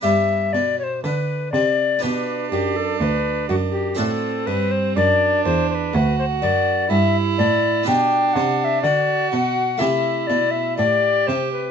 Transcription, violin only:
X:1
M:4/4
L:1/8
Q:1/4=61
K:G
V:1 name="Violin"
z4 D4 | C2 D2 F2 E2 | D2 F2 E2 G2 |]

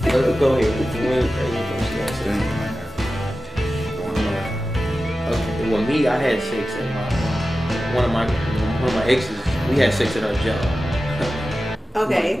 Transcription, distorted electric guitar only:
X:1
M:4/4
L:1/8
Q:1/4=102
K:A
V:1 name="Distorted electric guitar" clef=bass
[E,E]3 [A,,A,] [E,E] [=G,=G] [A,,A,] [=C,=C] | [A,,A,] z [=G,,=G,] z [E,E] z [G,=G] A,, | [E,E]3 [A,,A,] [E,E] [=G,=G] [A,,A,] [=C,=C] | [E,,E,]2 [A,,A,] E,, [E,,E,]2 [=G,,=G,] z |
[E,,E,] [=G,,=G,] z [E,,E,]2 [D,D]2 [A,,A,] |]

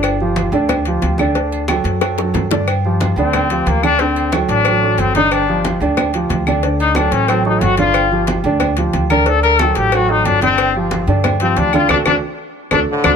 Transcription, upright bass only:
X:1
M:4/4
L:1/8
Q:1/4=182
K:Dphr
V:1 name="Upright bass" clef=bass
G,,,3 D,,3 D,,2- | D,,3 ^F,,3 G,,2- | G,,3 D,,3 D,,2- | D,,3 A,,,3 G,,,2- |
G,,,3 D,,3 D,,2- | D,,3 A,,,3 G,,,2- | G,,,3 D,,3 D,,2- | D,,3 A,,,3 G,,,2- |
G,,,3 G,,3 D,,2 | D,, D,, z3 D,, z D,, |]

